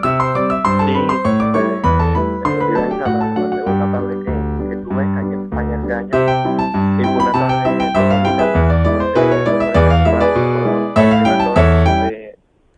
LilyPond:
<<
  \new Staff \with { instrumentName = "Grand piano" } { \time 2/4 \key c \major \tempo 4 = 99 <e'' e'''>16 <c'' c'''>16 <d'' d'''>16 <e'' e'''>16 <c'' c'''>16 <a' a''>16 <b' b''>16 <c'' c'''>16 | <cis'' cis'''>16 <d'' d'''>16 <cis'' cis'''>8 <b' b''>16 <a' a''>16 <b' b''>8 | <c'' c'''>16 <b' b''>16 <a' a''>16 <g' g''>16 <fis' fis''>16 <a' a''>16 <fis' fis''>16 <fis' fis''>16 | <g' g''>2~ |
<g' g''>4 r4 | <g' c'' e''>16 g''8 a''8. g''16 b''16 | a''16 g''16 e''16 g''16 <g' c'' e''>16 f''16 g''16 <aes' b' e''>16~ | <aes' b' e''>16 d''16 d''16 c''16 <e' gis' b'>16 des''16 d''16 e''16 |
<gis' b' d''>16 f''16 e''16 <gis' b' d''>4~ <gis' b' d''>16 | <a' cis'' e''>16 f''16 g''16 a''16 <a' cis'' e''>8 g''8 | }
  \new Staff \with { instrumentName = "Grand piano" } { \clef bass \time 2/4 \key c \major c8 <g c'>8 g,8 <g c'>8 | a,8 <g a e'>8 e,8 <g a e'>8 | d8 <fis a d'>8 a,8 <fis a d'>8 | g,8 <g b d'>8 d,8 <g b d'>8 |
g,8 <g b d'>8 d,8 <g b d'>8 | c8 <g c' e'>8 g,8 <g c' e'>8 | c8 <g c' e'>8 g,8 <g c' e'>8 | e,8 <gis b e'>8 b,8 <gis b e'>8 |
e,8 <gis b e'>8 b,8 <gis b e'>8 | a,8 <g cis' e'>8 e,8 <g cis' e'>8 | }
>>